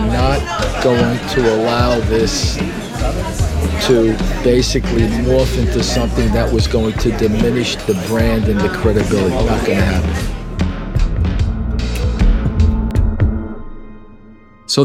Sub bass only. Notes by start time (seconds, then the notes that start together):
Already playing: A#1
0.19 C#2
0.60 F1
3.00 G#1
3.39 D#2
3.80 D#1
4.44 G#1
4.99 A#1
6.59 C#2
7.00 F1
9.40 G#1
9.80 D#2
10.20 D#1
11.00 G#1
11.39 A#1